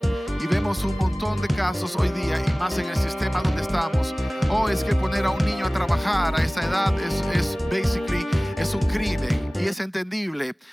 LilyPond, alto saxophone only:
\new Staff \with { instrumentName = "Alto saxophone" } { \clef bass \time 4/4 \key g \minor \tempo 4 = 123 bes8 d'4 r2 f8 | g4. f8 g4 g4 | c'8. c'8. bes8 c'4 c'8 f8 | g4 r8 f8 g4 bes4 |
bes8 d'4 r2 f8 | }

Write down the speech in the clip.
Y vemos un montón de casos hoy día, y más en el sistema donde estamos. O oh, es que poner a un niño a trabajar a esa edad es, es basically, es un crimen. Y es entendible.